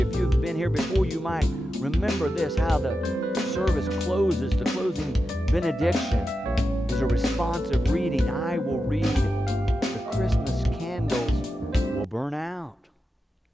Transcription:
Already playing: F3 A3 B3 E4 A4 B4
0.13 B1 G4, closed hi-hat, muted conga, low conga
0.32 kick
0.46 closed hi-hat, muted conga
0.65 A1
0.76 C2, snare, closed hi-hat, high conga
0.96 C2, kick, high conga
1.11 F4, closed hi-hat, muted conga
1.28 D#2, low conga
1.42 D2 G3 C4 E4 F4, kick, closed hi-hat
1.73 closed hi-hat, muted conga, high conga
1.94 E2, kick
2.07 G4, snare, closed hi-hat
2.25 A4
2.38 E2 B4, closed hi-hat, muted conga, low conga
2.57 E2 C5, kick
2.70 kick, closed hi-hat, low conga
2.90 D5
3.03 F3 G3 C4 E4 C5, closed hi-hat, muted conga
3.23 B4
3.35 snare, closed hi-hat, muted conga, high conga
3.54 D2 C5, high conga
3.67 E2 G3 B3 D4 D5, kick, closed hi-hat
3.86 B4, snare, low conga
4.01 closed hi-hat
4.31 closed hi-hat, high conga
4.52 kick
4.65 snare, closed hi-hat, muted conga
4.96 D2, snare, closed hi-hat, muted conga, low conga
5.15 kick
5.29 E2 D5, closed hi-hat, muted conga, low conga
5.48 kick
5.62 E5, closed hi-hat, muted conga
5.81 F2 F5
5.92 E2 G5, snare, closed hi-hat, muted conga, high conga
6.12 E2, kick, high conga
6.26 E5, closed hi-hat, muted conga
6.44 A#1 C#5, low conga
6.57 A1 G3 B3 C#4, kick, closed hi-hat
6.89 B4, closed hi-hat, high conga
7.10 kick
7.24 snare, closed hi-hat
7.54 B1 A4, closed hi-hat, muted conga, high conga, low conga
7.73 B1, kick
7.86 D2 F3 G3 C4 E4 C5, kick, closed hi-hat, muted conga, low conga
8.19 B4, kick, closed hi-hat, muted conga
8.52 C5, muted conga, high conga
8.70 D2, high conga
8.84 G#1, muted conga
9.02 snare, low conga
9.09 F#5
9.15 G1 F3 A3 B3 G4 G5, kick, closed hi-hat, muted conga
9.47 F4 F5, closed hi-hat, high conga
9.68 kick
9.82 snare, closed hi-hat
10.06 D#5
10.11 A1 F3 A3 B3 E4 E5, closed hi-hat, low conga
10.32 kick
10.45 B1, closed hi-hat, muted conga
10.65 kick
10.78 closed hi-hat, muted conga
10.98 A1
11.08 C2 D4 D5, snare, closed hi-hat, muted conga, high conga
11.29 C2, kick, high conga
11.43 closed hi-hat, muted conga
11.60 D#2, low conga
11.73 D2 G3 C4 E4 F4 G4 C5 E5, kick, closed hi-hat

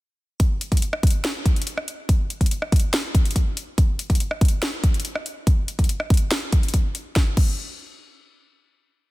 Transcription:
0.40 kick, closed hi-hat
0.61 closed hi-hat
0.72 kick, closed hi-hat
0.77 closed hi-hat
0.82 closed hi-hat
0.93 cross-stick
1.03 kick, closed hi-hat
1.07 closed hi-hat
1.10 closed hi-hat
1.25 snare, closed hi-hat
1.46 kick, closed hi-hat
1.56 closed hi-hat
1.62 closed hi-hat
1.67 closed hi-hat
1.77 cross-stick
1.88 closed hi-hat
2.09 kick, closed hi-hat
2.30 closed hi-hat
2.41 kick, closed hi-hat
2.46 closed hi-hat
2.51 closed hi-hat
2.62 cross-stick
2.72 kick, closed hi-hat
2.76 closed hi-hat
2.80 closed hi-hat
2.94 snare, closed hi-hat
3.15 kick, closed hi-hat
3.25 closed hi-hat
3.31 closed hi-hat
3.36 kick, closed hi-hat
3.57 closed hi-hat
3.78 kick, closed hi-hat
3.99 closed hi-hat
4.10 kick, closed hi-hat
4.15 closed hi-hat
4.20 closed hi-hat
4.31 cross-stick
4.41 kick, closed hi-hat
4.45 closed hi-hat
4.48 closed hi-hat
4.63 snare, closed hi-hat
4.84 kick, closed hi-hat
4.94 closed hi-hat
5.00 closed hi-hat
5.05 closed hi-hat
5.15 cross-stick
5.26 closed hi-hat
5.47 kick, closed hi-hat
5.68 closed hi-hat
5.79 kick, closed hi-hat
5.84 closed hi-hat
5.89 closed hi-hat
6.00 cross-stick
6.10 kick, closed hi-hat
6.14 closed hi-hat
6.17 closed hi-hat
6.31 snare, closed hi-hat
6.52 kick, closed hi-hat
6.63 closed hi-hat
6.68 closed hi-hat
6.74 kick, closed hi-hat
6.95 closed hi-hat
7.16 kick, snare
7.37 kick, crash

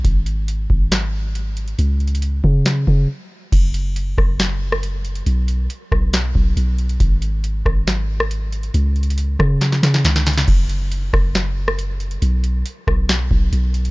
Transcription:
0.04 G#1, kick, closed hi-hat
0.26 closed hi-hat
0.48 closed hi-hat
0.70 G#1, kick
0.92 snare, closed hi-hat
1.35 closed hi-hat
1.57 closed hi-hat
1.68 closed hi-hat
1.78 C#2, closed hi-hat
2.00 closed hi-hat
2.08 closed hi-hat
2.15 closed hi-hat
2.22 closed hi-hat
2.44 C#3, kick
2.66 snare, closed hi-hat
2.87 C#3, kick
3.52 F#1, kick, closed hi-hat, crash
3.74 closed hi-hat
3.96 closed hi-hat
4.18 F#1, kick, cross-stick
4.39 snare, closed hi-hat
4.72 cross-stick
4.83 closed hi-hat
5.05 closed hi-hat
5.15 closed hi-hat
5.26 B1, closed hi-hat
5.48 closed hi-hat
5.70 closed hi-hat
5.92 B1, kick, cross-stick
6.13 snare, closed hi-hat
6.35 B1, kick
6.57 B1, closed hi-hat
6.79 closed hi-hat
6.89 closed hi-hat
7.00 G#1, kick, closed hi-hat
7.22 closed hi-hat
7.44 closed hi-hat
7.66 G#1, kick, cross-stick
7.87 snare, closed hi-hat
8.20 cross-stick
8.31 closed hi-hat
8.52 closed hi-hat
8.63 closed hi-hat
8.74 C#2, closed hi-hat
8.96 closed hi-hat
9.03 closed hi-hat
9.10 closed hi-hat
9.18 closed hi-hat
9.39 C#3, kick, cross-stick
9.61 snare, closed hi-hat
9.72 snare
9.83 C#3, snare
9.94 snare
10.04 C#2, snare, closed hi-hat
10.16 snare
10.26 snare, closed hi-hat
10.33 closed hi-hat
10.38 snare, closed hi-hat
10.48 F#1, kick, crash
10.69 closed hi-hat
10.91 closed hi-hat
11.13 F#1, kick, cross-stick
11.35 snare, closed hi-hat
11.68 cross-stick
11.79 closed hi-hat
12.00 closed hi-hat
12.11 closed hi-hat
12.22 B1, closed hi-hat
12.44 closed hi-hat
12.66 closed hi-hat
12.87 B1, kick, cross-stick
13.09 snare, closed hi-hat
13.31 B1, kick
13.52 B1, closed hi-hat
13.74 closed hi-hat
13.85 closed hi-hat

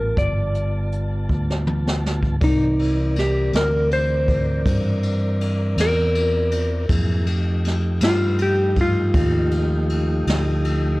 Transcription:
Already playing: A1 G3 B3 F4 A#4 A5
0.17 G1 D5, kick, closed hi-hat
0.55 closed hi-hat
0.92 closed hi-hat
1.29 D2, kick
1.51 snare
1.67 mid tom
1.88 snare
2.06 snare
2.23 kick
2.40 C2 E3 C4 D#4 A#4 D5, kick, ride
2.79 ride
3.16 G4, snare, ride
3.53 D2 A#4, snare, ride
3.91 C5, ride
4.28 kick, ride
4.66 G2, kick, ride
5.03 ride
5.41 ride
5.77 E2, snare, ride
5.81 A#4
6.15 ride
6.52 ride
6.89 F2 F#3 A#3 E4 G#4, kick, ride
7.26 F3 A3 D#4 G4, ride
7.65 snare, ride
8.01 G2 F4, snare, ride
8.39 G4, ride
8.76 kick, ride
8.81 F4
9.14 D#2, kick, ride
9.51 ride
9.89 ride
10.27 D2, snare, ride
10.65 ride

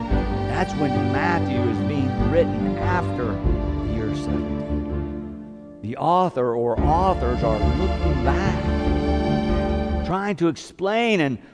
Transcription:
Already playing: A#3 A#5
0.10 G1 G2 D3 G3 B3 D4 G4 D5 G5, taiko
0.31 G1 G2 A3 C4 G4
0.53 G2
0.73 G1 G3 B3 D4
0.94 G1 G2 G3 B3 D4
1.15 G1 G2 A3 C4 G4
1.35 G1 G2 B3 D4 G4
1.56 G1 G2 G3 B3 D4
1.77 G1 G3 A3 C4 D4 G4 G5
1.98 G1 G2 B3 D4
2.18 G1 G2 G3 B3 D4, taiko
2.39 G1 G2 A3 B3 C4
2.60 G1 F3 G3 B3 D4 F4 F5
2.80 G1 G2 G3 B3 D4, taiko
3.02 G2
3.22 G1 G2 E3 B3 D4 E4 E5
3.43 D2 D3 F3 A3 D4 F4 D5, taiko
3.64 D2 G3 D4 E4
3.86 D2
4.06 D2 D3 F3 A3 D4
4.27 D2 D3 A3 F4
4.48 D2 G3 D4 E4
4.69 D2 A3 D4 F4
4.90 D2 D3 A3 F4
6.76 D2 D3 F3 A3 D4 F4 A4 D5 F5, taiko, sub drop
6.99 D2 E3 D4
7.20 D2
7.40 D2 D3 A3
7.61 D2 D3 F3
7.82 D2 E3 D4
8.02 D2 F3 D4
8.23 D2 D3 F3
8.44 D2 D3 E3 G3 A3 G5, taiko mid
8.65 D2 F3
8.86 D2 D3 F3, taiko
9.07 D2 E3 F3
9.27 D2 D3 F3 A3
9.49 D2 D3 F3, taiko
9.69 D2
9.90 D2 F3

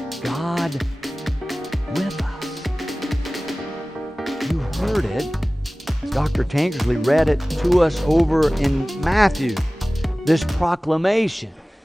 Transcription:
Already playing: G3 A#3 C4 D4 G4 A#4 D5 A#5, riser
0.12 open hi-hat, shekere
0.26 snare, closed hi-hat, shekere
0.35 closed hi-hat, shekere
0.58 snare, open hi-hat, shekere
0.72 closed hi-hat, shekere
0.81 D#3, kick, snare, closed hi-hat
0.96 A#4 G5
1.04 A#3 D#4 G4, snare, open hi-hat, shekere
1.18 closed hi-hat, shekere
1.27 kick, snare, closed hi-hat
1.37 D#6
1.41 A#3 D#4 G4
1.50 F#4, snare, open hi-hat, shekere
1.64 closed hi-hat, shekere
1.73 A#3 D#4 G4, kick, snare, closed hi-hat
1.88 D4
1.96 snare, open hi-hat, shekere
2.10 closed hi-hat, shekere
2.20 kick, snare, closed hi-hat
2.43 snare, open hi-hat, shekere
2.56 closed hi-hat, shekere
2.66 F#4, kick, snare, closed hi-hat
2.80 F#4, snare
2.89 A#3 D#4 G4, snare, open hi-hat, shekere
3.02 D4, snare, closed hi-hat, shekere
3.12 kick, snare, closed hi-hat, shekere
3.26 A#3 D#4 G4, snare
3.35 snare, open hi-hat, shekere
3.49 snare, closed hi-hat, shekere
3.58 A#3 D#4 G4
3.95 A#3 D#4 G4
4.18 A#3 D#4 G4
4.27 snare
4.41 snare
4.50 G1 G3 D4 A#4, kick, closed hi-hat, impact, shekere
4.73 A1, open hi-hat, shekere
4.88 closed hi-hat, shekere
4.96 kick, clap
5.11 G4
5.20 F#4, open hi-hat, shekere
5.34 G1, closed hi-hat, shekere
5.43 kick, closed hi-hat, shekere
5.65 open hi-hat, shekere
5.80 closed hi-hat, shekere
5.88 kick, clap, closed hi-hat
6.03 D4
6.12 G1, open hi-hat, shekere
6.26 closed hi-hat, shekere
6.35 A1, kick, closed hi-hat, shekere
6.58 open hi-hat, shekere
6.72 closed hi-hat, shekere
6.81 kick, clap, closed hi-hat
6.95 D4
7.04 C4, open hi-hat, shekere
7.18 G1, closed hi-hat, shekere
7.27 kick, closed hi-hat, shekere
7.41 clap
7.50 G1, open hi-hat, shekere
7.65 closed hi-hat, shekere
7.73 kick, clap, closed hi-hat
7.88 G1
7.96 open hi-hat, shekere
8.10 closed hi-hat, shekere
8.20 D#1 G4 A#4, kick, closed hi-hat, shekere
8.43 D#1, open hi-hat, shekere
8.57 closed hi-hat, shekere
8.65 kick, clap
8.80 G4
8.88 F#4, open hi-hat, shekere
9.03 D#1, closed hi-hat, shekere
9.12 kick, closed hi-hat, shekere
9.26 D4
9.35 open hi-hat, shekere
9.49 closed hi-hat, shekere
9.58 kick, clap, closed hi-hat
9.81 D#1, open hi-hat, shekere
9.95 closed hi-hat, shekere
10.04 D#1 F#4 C5, kick, closed hi-hat
10.18 F#4
10.27 open hi-hat, shekere
10.41 D#2 D4, closed hi-hat, shekere
10.50 kick, clap, closed hi-hat, shekere

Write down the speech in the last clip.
God with us. You heard it as Dr. Tankersley read it to us over in Matthew, this proclamation.